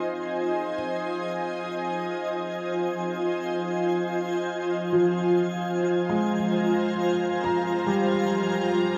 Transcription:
Already playing: F3 F4 C5 D#5 G#5 G#6
4.93 F3
5.10 A#5
5.85 F5
6.09 G#3
7.44 A#5
7.87 G3

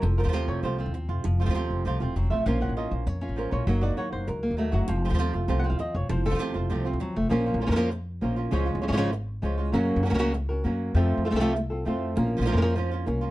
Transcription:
0.02 F1 F3 A4, muted nylon-string guitar stroke
0.18 F3 A3 C4 F4 A#4
0.24 D#2 F3 A3 C4 F4
0.28 F3 A3 C4 F4
0.33 C3 F3 A3 C4 F4 C5
0.48 F1 C#5
0.63 C2 C3 F3 A3 C4 F4 C5
0.78 A3 C4 F4
0.86 D#2
0.94 muted nylon-string guitar stroke
1.09 F1 A3 C4 F4
1.24 F1 F3, muted nylon-string guitar stroke
1.40 F3 A3 C4 F4
1.45 D#2 F3 A3 C4 F4
1.50 F3 A3 C4 F4
1.54 C3 F3 A3 C4 F4
1.71 F1
1.85 C2 C3 F3 A3 C4 F4
2.00 D#1 A3 C4 F4
2.16 F1 F#3, muted nylon-string guitar stroke
2.30 A1 A3 C4 F4 E5
2.46 A#1 F3 A#3 C#4 F4 A#4 F5
2.61 A#3 C#4 F4 F#5
2.69 A1
2.77 A#3 C#4 F4 D#5
2.91 A#1 C5
3.06 F2 C#5, muted nylon-string guitar stroke
3.21 C#4 F4
3.29 A1
3.36 F3 A#3 C#4 F4 A#4
3.51 A#1 A#3 C#4 F4 C#5
3.67 F#1 F#3 A#3 D#4 F#4 D#5
3.81 A#3 D#4 F#4 D5
3.90 D#2
3.97 A#3 D#4 F#4 C#5
4.13 F#1 C5
4.27 C#2 A#4, muted nylon-string guitar stroke
4.43 A#3
4.51 D#2
4.57 F#3 A3 A#3 D#4 F#4
4.72 F#1 F#3 A#3 D#4 F#4
4.88 F1 F3 C4 F4, muted nylon-string guitar stroke
5.05 F3 A3 C4 F4
5.09 D#2 F3 A3 C4 F4
5.14 F3 A3 C4 F4
5.18 C3 F3 A3 C4 F4
5.33 F1 A3 C4 F4
5.48 C2 C3 F3 A3 C4 F4
5.59 F#5
5.64 A3 C4 F4
5.70 D#2 F5
5.79 D#5, muted nylon-string guitar stroke
5.95 F1 C#5
6.09 F1 F3 C5, muted nylon-string guitar stroke
6.26 F3 A3 C4 F4 A4
6.30 D#2 F3 A3 C4 F4
6.34 F3 A3 C4 F4
6.39 C3 F3 A3 C4 F4
6.54 F1 A3 C4 F4 C5
6.70 C2 C3 F3 A3 C4 F4
6.85 A3 C4 F4
6.93 D#2
7.00 F#3, muted nylon-string guitar stroke
7.16 F1 A3
7.30 A#1 F3 A#3 C#4 F4 A#4
7.46 A#3 C#4 F4
7.54 A#1
7.60 A#3 C#4 F4 A#4
7.67 F2 F3 A#3 C#4 F4 A#4
7.72 F3 A#3 C#4 F4 A#4
7.76 F3 A#3 C#4 F4 A#4
7.91 muted nylon-string guitar stroke
8.21 A#1 F3 A#3 C#4 F4 A#4
8.36 A#3 C#4 F4
8.51 C#2 C#3 F3 G#3 C#4 F4 C#5
8.66 G#3 C#4 F4
8.75 C#2
8.82 F3 G#3 C#4 F4 C#5
8.88 G#1 F3 G#3 C#4 F4 C#5
8.93 F3 G#3 C#4 F4 C#5
8.97 C#3 F3 G#3 C#4 F4 C#5
9.12 muted nylon-string guitar stroke
9.42 C#2 F3 G#3 C#4 F4 C#5
9.58 G#3 C#4 F4
9.73 F#2 C#3 F#3 A#3 C#4 F#4 A#4
9.96 F#2
10.03 F#3 A#3 C#4 F#4 A#4
10.10 C#2 F#3 A#3 C#4 F#4 A#4
10.14 F#3 A#3 C#4 F#4 A#4
10.19 C#3 F#3 A#3 C#4 F#4 A#4
10.34 muted nylon-string guitar stroke
10.49 C#4 F#4 A#4
10.64 F#2 F#3 A#3 C#4 F#4 A#4
10.95 F2 C3 F3 A3 C4 F4 A4
11.18 F2
11.25 A3 C4 F4 A4
11.31 C2 F3 A3 C4 F4 A4
11.36 F3 A3 C4 F4 A4
11.40 C3 F3 A3 C4 F4 A4
11.56 muted nylon-string guitar stroke
11.70 C4 F4 A4
11.85 F2 F3 A3 C4 F4 A4
12.16 A#1 F3 A#3 C#4 F4 A#4, muted nylon-string guitar stroke
12.37 A#1 F3 A#3 C#4 F4
12.41 F3 A#3 C#4 F4
12.45 F3 A#3 C#4 F4 A#4
12.52 F2 A#3 C#4 F4 A#4
12.57 A#3 C#4 F4 A#4
12.61 F3 A#3 C#4 F4 A#4
12.76 F3 A#3 C#4 F4, muted nylon-string guitar stroke
12.91 A#3 C#4 F4
13.06 C2 A#3 C#4 F4 A#4, muted nylon-string guitar stroke
13.21 A#3 C#4 F4

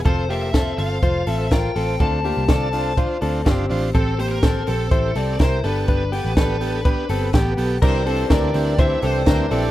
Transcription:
0.04 F1 C4 F4 A4 C5, kick, closed hi-hat
0.29 A#3 F4 G4 A4 C5 E5, open hi-hat
0.53 C4 F4 A4 C5, kick, snare, closed hi-hat
0.78 G1 F4 A4 C5 F5, open hi-hat
1.02 F1 F4 A4 C5, kick, closed hi-hat
1.27 A1 C4 F4 A4 C5 E5, open hi-hat
1.51 F4 A4 A#4 C5 G5, kick, snare, closed hi-hat
1.75 A1 C4 F4 A4 C5, open hi-hat
2.00 D2 C4 D4 F4 A4 C5 A5, kick, closed hi-hat
2.24 A#3 D4 F4 G4 C5, open hi-hat
2.37 C2
2.48 C4 D4 F4 A4 D5, kick, snare, closed hi-hat
2.72 D4 F4 C5, open hi-hat
2.97 D4 F4 C5, kick, closed hi-hat
3.21 D2 C4 D4 F4 A4 C5, open hi-hat
3.45 G1 C4 D4 F4 G4 C5, kick, snare, closed hi-hat
3.69 A1 D4 F4 C5, open hi-hat
3.94 A1 C4 G4 A4, kick, closed hi-hat
4.19 A#3 C4 G4 C5, open hi-hat
4.31 A#4
4.43 C4 G4 A4, kick, snare, closed hi-hat
4.67 A#1 C4 G4 A4, open hi-hat
4.91 A1 C4 E4 G4 A4 C5, kick, closed hi-hat
5.15 C2 C4 G4 A4 D5, open hi-hat
5.34 D5
5.39 C2 C4 E4 G4 A#4 C5, kick, snare, closed hi-hat
5.63 G1 B3 D4 G4 A4 B4, open hi-hat
5.88 G1 D4 B4, kick, closed hi-hat
6.12 B3 G4 A4, open hi-hat
6.25 A1
6.36 B3 D4 G4 A4 B4, kick, snare, closed hi-hat
6.60 B3 G4 A4, open hi-hat
6.85 B3 D4 G4 B4, kick, closed hi-hat
7.09 G1 B3 C4 G4 A4, open hi-hat
7.33 A1 B3 G4 A4, kick, snare, closed hi-hat
7.57 B1 B3 G4 A4, open hi-hat
7.82 C2 E3 G3 C4 D4 E4 G4 A#4 C5, kick, crash
8.05 C4 D4 E4 A4, open hi-hat
8.30 D2 C4 D4 E4 A4 A#4 D5, kick, snare, hi-hat pedal, ride
8.54 D2 C4 D4 E4 G4, open hi-hat
8.78 C4 D4 E4 G4 C5 E5, kick, hi-hat pedal, ride
9.01 C2 C4 D4 E4 G4 A4 C5, open hi-hat
9.26 D2 C4 D4 E4 G4 A#4, kick, snare, hi-hat pedal, ride
9.50 A#1 C4 D4 E4 G4 A4 D5, open hi-hat

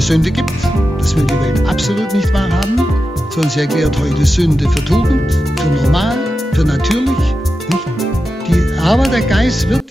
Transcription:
Already playing: A1 A3 C4 D4 F4 A4
0.11 cabasa
0.22 F1, cabasa
0.37 F4
0.48 D4, finger snap, mid tom, cabasa
0.63 F1 F4, udu, cabasa
0.73 G1 A3 D4 G4 B4, kick, cabasa
1.02 udu, cabasa
1.17 G4, mid tom, cabasa
1.29 F4 B4, finger snap, cabasa
1.44 D4
1.53 A3 B3 D4 G4, kick, cabasa
1.57 B4
1.71 D2 C5, cabasa
1.82 G3 B4, mid tom, cabasa
1.97 G4
2.10 cabasa
2.24 A4, kick, cabasa
2.36 B1, cabasa
2.51 F4, kick, mid tom
2.62 D4, finger snap, cabasa
2.77 F4 G4, udu, cabasa
2.87 A3 D4 F4 G4, kick, cabasa
2.91 B4
3.16 mid tom, udu, cabasa
3.31 G4, cabasa
3.43 F4, finger snap, cabasa
3.58 D4
3.67 A3 B3 D4 G4, cabasa
3.72 B4
3.85 D2, mid tom, cabasa
3.96 D2 G3, cabasa
4.11 G4
4.23 G1, kick, udu, cabasa
4.40 cabasa
4.50 mid tom, cabasa
4.65 F4, kick
4.77 D4, finger snap, cabasa
4.92 F4, udu, cabasa
5.02 D2 A3 D4 G4 A4, kick, cabasa
5.06 C5
5.19 mid tom
5.31 udu, cabasa
5.45 A4, cabasa
5.57 F4 B4, finger snap, cabasa
5.72 D4
5.82 A3 C4 D4 G4, kick, mid tom, cabasa
5.99 A1 C5, cabasa
6.10 A3 B4, cabasa
6.26 A4
6.39 cabasa
6.53 A4, kick, mid tom, cabasa
6.58 G4
6.64 F2 A4, cabasa
6.80 F4, kick
6.91 D4, finger snap, cabasa
7.06 F4 G4, udu, cabasa
7.16 A3 D4 F4 G4 C5, kick, mid tom, cabasa
7.44 udu, cabasa
7.60 A4, cabasa
7.72 F4, finger snap, cabasa
7.86 D4, mid tom
7.96 A3 C4 D4 G4 C5, cabasa
8.13 A1, kick, cabasa
8.25 A3, cabasa
8.40 A4
8.52 D2 D4 A4, kick, mid tom, udu, cabasa
8.68 cabasa
8.80 cabasa
8.94 D4, kick
9.05 A3 D4 F4 G4 B4 C5, finger snap, cabasa
9.20 A1 C5, mid tom, udu, cabasa
9.26 B4
9.30 A1 A3 D4 G4 A4 B4, kick, cabasa
9.59 udu, cabasa
9.74 G4, mid tom, cabasa

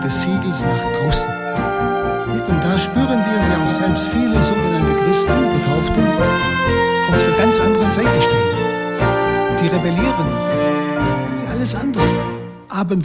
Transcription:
Already playing: F3 A3 C4 C5 F5 A5
0.13 F1 F2 C3
0.36 F1 F2 C3 F3
0.59 A#1 A#2 F3 D4 A#4 D5 F5 A#5
0.83 A#1 A#2 D3 A#3
1.07 A#1 A#2 D3 F3 A4 A5
1.53 A#1 F3 D4 G4 G5
1.57 A#2 G5
1.79 A#1 A#2 D3 A#3
2.02 A#1 A#2 D3 F3
2.23 A#1 D3 A#3 F4 F5
2.27 A#2
2.48 D#2 G3 F4 G4 D#5 F5 G5
2.72 D#2 F3 D#4
2.94 D#2 D#3 A#3 D#4 D#5 F5 G5
3.40 D#2 G3 F4
3.64 D#2 F3 D#4
3.87 D#2 D#3 A#3
4.10 D#2 F3 D#4
4.33 D2 F3 A3 F4 A4 D5 F5 A5
4.56 D2 F3 D4
4.80 D2 D3 A3 G4 G5
5.26 D2 F3 A3 F4 D5 F5 A5
5.51 D2 F3 D4
5.73 D2 D3 A3
5.95 D2 F3 D4 D#4 D#5
6.18 F1 F2 F3 A3 C4 F4 C5 F5 A5 C6
6.42 F1 F2 F3 C4
6.65 F1 F2 C3 A3 A#4 A#5
7.11 F1 F2 F3 A3 F4 A4 C5 F5 A5
7.36 F1 F2 F3 C4
7.58 F1 F2 C3 A3
7.81 F1 F2 F3 C4 G4 G5
8.04 A#1 A#2 F3 D4 A#4 D5 F5 A#5
8.28 A#1 A#2 D3 A#3
8.52 A#1 A#2 D3 F3 A4 A5
8.99 A#1 A#2 F3 D4 G4 D5 F5 G5 A#5
9.24 A#1 A#2 D3 A#3
9.49 A#1 A#2 D3 F3
9.72 A#1 A#2 D3 A#3 F4 F5
9.97 A#1 A#2 F3 D4 D5 F5 A#5
10.24 A#1 A#2 D3 A#3
10.49 A#1 D3 F3
10.96 A#1 C3 D5 F5 A#5
11.00 F3 D4
11.23 A#1 D3 A#3
11.49 A#1 A#2 D3 F3
11.73 A#1 D3 A#3
11.97 A#1 A#2 F3 D4 A#4 D5 A#5

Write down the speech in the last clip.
des Siegels nach draußen. Nicht? Und da spüren wir, wie auch selbst viele sogenannte Christen, Getaufte, auf der ganz anderen Seite stehen. Die rebellieren, die alles anders haben